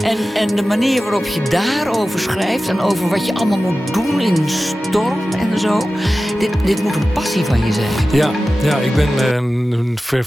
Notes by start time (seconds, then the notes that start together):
Already playing: G#3 B3 D#4 B4, riser
0.00 G#4, closed hi-hat
0.23 D#4 C#5
0.47 G#3, closed hi-hat
0.72 B4
0.96 G#4, closed hi-hat
1.21 G#3
1.44 G#4, closed hi-hat
1.69 D#4
1.94 G#3, closed hi-hat
2.18 F#3 F#4 A#4
2.42 D#4, closed hi-hat
2.66 F#3
2.90 D#4, closed hi-hat
3.14 B3
3.39 F#3, closed hi-hat
3.63 F#4
3.87 D#4, closed hi-hat
4.11 F#3 C#4
4.35 D#4, closed hi-hat
4.60 C#4
4.83 F#3, closed hi-hat
5.08 F#4
5.32 F#3, closed hi-hat
5.56 D#4
5.81 F#3, closed hi-hat
6.05 G#3 B3 B4, kick
6.17 low woodblock
6.29 G#4, closed hi-hat
6.53 D#4, kick, low woodblock
6.77 G#3, closed hi-hat
6.90 low woodblock
7.01 B4, kick
7.25 G#4, closed hi-hat, low woodblock
7.49 G#3, kick
7.62 low woodblock
7.73 G#4, closed hi-hat
7.98 D#4 C#5, kick, low woodblock
8.22 G#3, closed hi-hat
8.35 low woodblock
8.46 B4, kick
8.70 G#4, closed hi-hat, low woodblock
8.94 G#3, kick
9.07 low woodblock
9.19 G#4, closed hi-hat